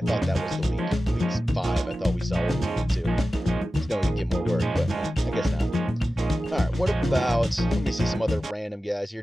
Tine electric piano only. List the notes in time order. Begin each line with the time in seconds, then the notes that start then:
Already playing: F3 A#3 D#4 G#4
0.63 F3 A#3 D#4 G#4
1.06 F3 A#3 D#4 G#4
1.63 F3 A#3 D#4 F4
2.49 F3 A#3 D#4 G#4
3.06 F3 A#3 D#4 G#4
3.34 F3 A#3 D#4 G#4
4.04 F3 A#3 D#4 G#4
4.33 F3 A#3 D#4 G#4
5.17 F3 A#3 D#4 G#4
5.61 F3 A#3 D#4 G#4
6.17 F3 A#3 D#4 G#4
7.01 F3 A#3 D#4 F4
7.58 F3 A#3 D#4 G#4
7.86 F3 A#3 D#4 G#4